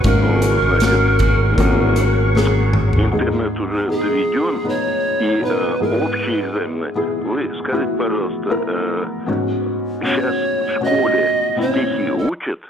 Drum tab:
HH |x-x-x-x-x-x-----|----------------|----------------|----------------|
SD |----o-------o---|----------------|----------------|----------------|
T2 |--------------o-|----------------|----------------|----------------|
FT |---------------o|----------------|----------------|----------------|
BD |o-----o-o-------|----------------|----------------|----------------|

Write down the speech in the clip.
ну, значит, интернет уже доведен, и э, общие экзамены. Вы скажите, пожалуйста, э, сейчас в школе стихи учат?